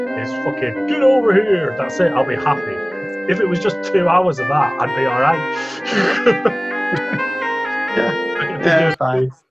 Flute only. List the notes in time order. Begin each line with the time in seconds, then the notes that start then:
0.07 D#5
0.30 D#5
0.53 D#5
0.77 F5
0.98 F5
1.22 F5
1.45 D#5
2.18 D5
2.91 D5
3.65 D5
4.38 D6
4.62 C6
4.86 A#5
5.10 C6
5.34 A#5
5.58 G#5
5.81 G5
6.16 G#5
6.26 G5
6.50 F5
6.73 G#5
6.97 B5
7.19 C6
7.43 A#5
7.66 G#5
7.88 A#5
8.36 G#5
8.61 G5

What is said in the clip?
is fucking get over here. That's it. I'll be happy. If it was just two hours of that, I'd be all right. Yeah. Like if, they Yeah, did, it's fine.